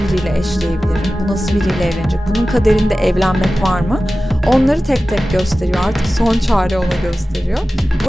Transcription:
Already playing: wobble bass B1, synth drone G#3 G#4, synth texture G#4
0.08 closed hi-hat, low conga
0.17 closed hi-hat
0.30 low conga
0.52 high conga
0.61 closed hi-hat
0.83 wobble bass B1, kick
0.95 cross-stick, low conga
1.04 closed hi-hat, high conga
1.48 wobble bass C#2, kick, closed hi-hat
1.61 wobble bass B1, cross-stick
1.70 wobble bass B1, snare, high conga
1.82 closed hi-hat, low conga
1.92 closed hi-hat
2.04 kick, low conga
2.26 wobble bass F#1, high conga
2.35 closed hi-hat
2.48 cross-stick
2.57 wobble bass E1, kick
2.69 cross-stick, low conga
2.78 closed hi-hat, high conga
3.22 wobble bass F#1, closed hi-hat
3.35 wobble bass E1, cross-stick
3.44 snare, high conga
3.56 closed hi-hat, low conga
3.65 closed hi-hat
3.78 low conga
4.00 high conga
4.09 closed hi-hat
4.30 wobble bass E1, kick
4.43 cross-stick, low conga
4.52 snare, closed hi-hat, high conga
4.96 wobble bass F#1, kick, closed hi-hat
5.08 wobble bass E1, cross-stick
5.17 snare, high conga
5.30 closed hi-hat, low conga
5.39 wobble bass B1, closed hi-hat
5.51 kick, low conga
5.73 snare, high conga
5.83 closed hi-hat
5.95 snare
6.04 wobble bass G#1, kick, closed hi-hat
6.17 cross-stick
6.26 closed hi-hat
6.30 closed hi-hat
6.33 closed hi-hat
6.48 closed hi-hat
6.69 wobble bass A#1, closed hi-hat
6.82 wobble bass G#1, cross-stick
6.91 snare, closed hi-hat
7.13 closed hi-hat
7.35 closed hi-hat
7.57 closed hi-hat
7.69 closed hi-hat
7.78 wobble bass G#1, kick, closed hi-hat
7.91 cross-stick
8.00 snare, closed hi-hat

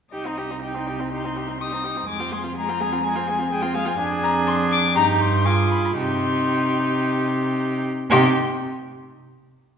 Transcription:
0.12 cello C2, viola D#4, violin G4 D#5
0.26 viola C4, violin D#4
0.38 viola D#4, violin G4
0.51 viola C4, violin D#4
0.62 viola D#4, violin G4 G5
0.75 viola C4, violin D#4
0.87 viola D#4, violin G4
0.99 viola C4, violin D#4
1.12 viola D#4, violin G4 C6
1.24 viola C4, violin D#4
1.36 viola D#4, violin G4
1.48 viola C4, violin D#4
1.60 viola D#4, violin G4 D#6
1.72 viola C4, violin D#4
1.84 viola D#4, violin G4
1.96 viola C4, violin D#4
2.07 cello F2, viola G#3, violin G#4 D6
2.20 viola C4, violin F4
2.32 viola G#3, violin G#4 C6
2.44 viola C4, violin F4
2.56 viola G#3, violin G#4 A#5
2.69 viola C4, violin F4
2.80 viola G#3, violin G#4
2.92 viola C4, violin F4
3.04 viola G#3, violin G#4 G#5
3.16 viola C4, violin F4
3.27 viola G#3, violin G#4
3.39 viola C4, violin F4
3.50 viola G#3, violin G#4 G5
3.62 viola C4, violin F4
3.74 viola G#3, violin G#4 F5
3.86 viola C4, violin F4 G#5
3.99 cello F2, viola D4, violin G#4 G#5
4.23 violin A#5
4.47 violin C6
4.72 violin D6
4.95 cello G2, viola D#4, violin G4 A#5
5.21 violin C6
5.45 viola F4, violin G#4 D6
5.71 violin B5
5.85 violin B5
5.97 cello C3, viola D#4, violin G4 C6
8.10 cello C3, viola D#4, violin G4 C6

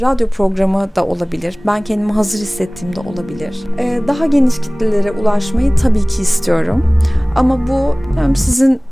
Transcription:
0.51 ambient pad D3, closed hi-hat
0.71 closed hi-hat
0.83 ambient pad G3, closed hi-hat
0.99 ambient pad F4, closed hi-hat
1.15 closed hi-hat
1.34 ambient pad A#3, closed hi-hat
1.46 closed hi-hat
1.66 ambient pad A#4, closed hi-hat
1.78 closed hi-hat
1.98 closed hi-hat
2.10 closed hi-hat
2.29 closed hi-hat
2.41 closed hi-hat
2.61 closed hi-hat
2.73 closed hi-hat
2.92 closed hi-hat
3.04 ambient pad D#3, closed hi-hat
3.24 closed hi-hat
3.36 closed hi-hat
3.46 closed hi-hat
3.55 ambient pad G4, closed hi-hat
3.61 closed hi-hat
3.67 closed hi-hat
3.87 closed hi-hat
3.99 closed hi-hat
4.19 closed hi-hat
4.31 closed hi-hat
4.50 closed hi-hat
4.62 closed hi-hat
4.82 closed hi-hat
4.85 closed hi-hat
4.88 closed hi-hat
4.91 closed hi-hat
5.13 closed hi-hat
5.25 closed hi-hat
5.45 closed hi-hat
5.57 analog synth bass A#1, ambient pad D3, closed hi-hat
5.76 kick, closed hi-hat
5.88 closed hi-hat
6.03 ambient pad G#3
6.08 closed hi-hat
6.14 ambient pad F4, closed hi-hat
6.20 closed hi-hat
6.30 closed hi-hat
6.40 closed hi-hat
6.52 closed hi-hat
6.71 kick
6.83 analog synth bass D2, closed hi-hat
7.15 analog synth bass A#1, closed hi-hat
7.46 closed hi-hat
7.66 closed hi-hat
7.78 closed hi-hat
7.88 closed hi-hat
7.98 closed hi-hat
8.04 closed hi-hat
8.09 analog synth bass F1, ambient pad D#3, closed hi-hat
8.24 ambient pad C4
8.41 kick, closed hi-hat
8.44 closed hi-hat
8.48 closed hi-hat

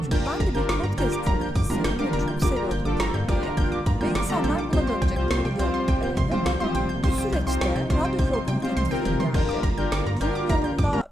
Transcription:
0.11 analog synth bass G1, analog synth pad D3 G3 A#3 F4, analog polysynth D4 F4 G4 A#4, synth arpeggio sound G6, kick, closed hi-hat, crash
0.26 synth arpeggio sound D6
0.40 analog synth bass G1, synth arpeggio sound A#5, kick, closed hi-hat
0.54 analog synth bass G1, analog polysynth D4 F4 G4 A#4, synth arpeggio sound G6
0.69 analog synth bass G1, synth arpeggio sound D6, snare, closed hi-hat
0.83 analog synth bass G2, synth arpeggio sound A#5
0.98 analog synth bass G1, analog polysynth D4 F4 G4 A#4, synth arpeggio sound G6, closed hi-hat, cowbell
1.12 synth arpeggio sound D6
1.26 analog synth bass G1, synth arpeggio sound A#5, kick, closed hi-hat
1.41 synth arpeggio sound G6
1.55 analog synth bass G2, synth arpeggio sound D6, kick, closed hi-hat
1.70 analog polysynth D4 F4 G4 A#4, synth arpeggio sound A#5, mid tom
1.84 analog synth bass G1, synth arpeggio sound G6, snare, closed hi-hat
1.99 analog polysynth D4 F4 G4 A#4, synth arpeggio sound D6, mid tom
2.13 analog synth bass F1, synth arpeggio sound A#5, closed hi-hat, mid tom
2.28 synth arpeggio sound G6
2.42 analog synth bass G1, analog polysynth D4 F4 G4 A#4, synth arpeggio sound D6, kick, closed hi-hat
2.56 synth arpeggio sound A#5
2.71 analog synth bass G1, synth arpeggio sound G6, closed hi-hat
2.85 analog synth bass G1, analog polysynth D4 F4 G4 A4, synth arpeggio sound D6
3.00 analog synth bass G1, synth arpeggio sound A#5, snare, closed hi-hat
3.14 analog synth bass G2, synth arpeggio sound G6
3.28 analog synth bass G1, analog polysynth D4 F4 G4 A#4, synth arpeggio sound D6, kick, closed hi-hat, cowbell
3.43 synth arpeggio sound A#5
3.57 analog synth bass G1, synth arpeggio sound G6, kick, closed hi-hat
3.72 synth arpeggio sound D6
3.86 analog synth bass G2, synth arpeggio sound A#5, kick, closed hi-hat
4.01 analog polysynth D4 F4 G4 A#4, synth arpeggio sound G6, mid tom
4.15 analog synth bass G1, synth arpeggio sound D6, snare, closed hi-hat
4.30 analog polysynth D4 F4 G4 A4, synth arpeggio sound A#5, mid tom
4.44 analog synth bass A#1, synth arpeggio sound G6, closed hi-hat, mid tom
4.58 synth arpeggio sound D6
4.73 analog synth bass C2, analog synth pad C3 F3, analog polysynth C4 F4 G4 C5, synth arpeggio sound G6, kick, closed hi-hat
4.87 synth arpeggio sound C6
5.02 analog synth bass C2, synth arpeggio sound G5, kick, closed hi-hat
5.16 analog synth bass C2, analog polysynth C4 F4 G4 C5, synth arpeggio sound G6
5.31 analog synth bass C2, synth arpeggio sound C6, snare, closed hi-hat
5.45 analog synth bass C3, synth arpeggio sound G5
5.59 analog synth bass C2, analog polysynth C4 F4 G4 C5, synth arpeggio sound G6, closed hi-hat, cowbell
5.74 synth arpeggio sound C6
5.88 analog synth bass C2, synth arpeggio sound G5, kick, closed hi-hat
6.03 synth arpeggio sound G6
6.17 analog synth bass C3, synth arpeggio sound C6, kick, closed hi-hat
6.31 analog polysynth C4 F4 G4 C5, synth arpeggio sound G5, mid tom
6.46 analog synth bass C2, synth arpeggio sound G6, snare, closed hi-hat
6.60 analog polysynth C4 F4 G4 C5, synth arpeggio sound C6, mid tom
6.75 analog synth bass A#1, synth arpeggio sound G5, closed hi-hat, mid tom
6.89 synth arpeggio sound G6
7.04 analog synth bass C2, analog polysynth C4 F4 G4 C5, analog synth pad D#4, synth arpeggio sound C6, kick, closed hi-hat
7.18 synth arpeggio sound G5
7.32 analog synth bass C2, synth arpeggio sound G6, closed hi-hat, cowbell
7.47 analog synth bass C2, analog polysynth C4 F4 G4 C5, synth arpeggio sound C6
7.61 analog synth bass C2, synth arpeggio sound G5, snare, closed hi-hat
7.76 analog synth bass C3, synth arpeggio sound G6
7.90 analog synth bass C2, analog polysynth C4 F4 G4 C5, synth arpeggio sound C6, kick, closed hi-hat, cowbell
8.05 synth arpeggio sound G5
8.19 analog synth bass C2, synth arpeggio sound G6, kick, closed hi-hat, high tom
8.33 synth arpeggio sound C6
8.48 analog synth bass C3, synth arpeggio sound G5, closed hi-hat, mid tom
8.62 analog polysynth C4 F4 G4 C5, synth arpeggio sound G6, mid tom
8.77 analog synth bass C2, synth arpeggio sound C6, closed hi-hat, mid tom
8.91 analog polysynth C4 F4 G4 A#4, synth arpeggio sound G5
9.05 analog synth bass F1, synth arpeggio sound G6, closed hi-hat, floor tom
9.20 synth arpeggio sound C6, floor tom
9.34 analog synth bass G1, analog synth pad D3 G3 A#3 F4, analog polysynth D4 F4 G4 A#4, synth arpeggio sound G6, kick, crash
9.49 synth arpeggio sound D6
9.63 analog synth bass G1, synth arpeggio sound A#5, kick, closed hi-hat
9.78 analog synth bass G1, analog polysynth D4 F4 G4 A#4, synth arpeggio sound G6
9.92 analog synth bass G1, synth arpeggio sound D6, snare, closed hi-hat
10.06 analog synth bass G2, synth arpeggio sound A#5
10.21 analog synth bass G1, analog polysynth D4 F4 G4 A#4, synth arpeggio sound G6, closed hi-hat, cowbell
10.35 synth arpeggio sound D6
10.49 analog synth bass G1, synth arpeggio sound A#5, kick, closed hi-hat
10.64 synth arpeggio sound G6
10.78 analog synth bass G2, synth arpeggio sound D6, kick, closed hi-hat
10.93 analog polysynth D4 F4 G4 A#4, synth arpeggio sound A#5, mid tom

